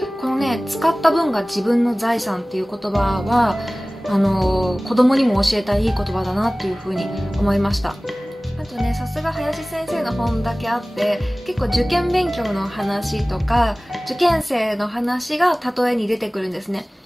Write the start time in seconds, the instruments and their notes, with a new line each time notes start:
0.02 upright piano G4
0.39 upright piano G2 G3 D4
0.75 upright piano A4
1.12 upright piano G4
2.21 upright piano B4
2.94 fingered electric bass F1, upright piano G3 A3 D4 F5, kick, closed hi-hat, shaker
3.16 shaker
3.32 closed hi-hat, shaker
3.51 upright piano E5, closed hi-hat, shaker
3.67 cross-stick, closed hi-hat, shaker
3.88 shaker
4.04 upright piano D5, closed hi-hat, shaker
4.25 fingered electric bass A1, closed hi-hat, shaker
4.42 fingered electric bass F1, upright piano G3 A3 D4, kick, closed hi-hat, shaker
4.62 closed hi-hat, shaker
4.79 closed hi-hat
4.98 closed hi-hat, shaker
5.14 upright piano C5, cross-stick, closed hi-hat, shaker
5.34 kick, shaker
5.51 closed hi-hat
5.70 fingered electric bass F1, kick, closed hi-hat, shaker
5.87 fingered electric bass E1, upright piano G5, kick, closed hi-hat, shaker
6.08 cross-stick, shaker
6.23 closed hi-hat, shaker
6.42 upright piano F#5, closed hi-hat, shaker
6.60 cross-stick, closed hi-hat, shaker
6.80 shaker
6.96 upright piano F#3 G3 D4 E5, closed hi-hat, shaker
7.17 fingered electric bass F#1, closed hi-hat, shaker
7.32 fingered electric bass F#1, kick, closed hi-hat, shaker
7.53 closed hi-hat, shaker
7.71 kick, closed hi-hat
7.89 closed hi-hat, shaker
8.04 upright piano B4, closed hi-hat, shaker
8.09 cross-stick
8.27 shaker
8.44 fingered electric bass E1, closed hi-hat
8.63 closed hi-hat, shaker
8.78 fingered electric bass G1, upright piano F#5, kick, closed hi-hat, shaker
9.01 shaker
9.16 closed hi-hat, shaker
9.35 upright piano E5, closed hi-hat, shaker
9.53 cross-stick, closed hi-hat, shaker
9.74 shaker
9.88 upright piano F#3 A3 B3 D5, closed hi-hat, shaker
10.10 fingered electric bass B1, closed hi-hat, shaker
10.27 fingered electric bass G1, kick, closed hi-hat, shaker
10.48 closed hi-hat, shaker
10.64 closed hi-hat
10.83 closed hi-hat, shaker
10.97 upright piano B4, closed hi-hat, shaker
11.02 cross-stick
11.20 kick, shaker
11.37 closed hi-hat
11.55 fingered electric bass B1, kick, closed hi-hat, shaker
11.70 fingered electric bass C2, upright piano E3 A#3 F#5, kick, closed hi-hat
11.74 upright piano D4, shaker
11.93 cross-stick, closed hi-hat, shaker
12.09 closed hi-hat, shaker
12.26 upright piano E5, closed hi-hat, shaker
12.45 cross-stick, closed hi-hat, shaker
12.65 closed hi-hat, shaker
12.79 upright piano G5, closed hi-hat, shaker
13.03 fingered electric bass D2, closed hi-hat, shaker
13.19 fingered electric bass D2, kick, closed hi-hat, shaker
13.39 kick, shaker
13.55 kick, closed hi-hat, shaker
13.75 closed hi-hat, shaker
13.90 upright piano F#5, closed hi-hat, shaker
13.95 cross-stick
14.11 closed hi-hat, shaker
14.27 fingered electric bass C2, closed hi-hat, shaker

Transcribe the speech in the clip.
このね使った分が自分の財産っていう言葉はあの子供にも教えたいいい言葉だなっていうふうに思いました。あとねさすが林先生の本だけあって結構受験勉強の話とか受験生の話が例えに出てくるんですね。